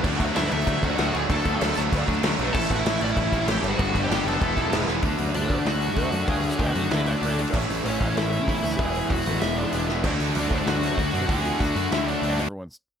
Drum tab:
CC |xxxxxxxx|xxxxxxxx|xxxxxxxx|xxxxxxx-|
HH |--------|--------|--------|--------|
SD |--o---o-|--o---o-|--o---o-|--o---oo|
BD |oo--oo--|oo--oo--|oo--oo--|oo--oo--|

CC |--------|--------|x-------|--------|
HH |oooooooo|oooooooo|-ooooooo|ooooooo-|
SD |----o---|----o---|----o---|----o--o|
BD |o--o--o-|o-o-----|o--o--o-|o-o-----|

CC |x-------|--------|
HH |-ooooooo|oooooooo|
SD |----o---|----o---|
BD |o--o--o-|o-o-----|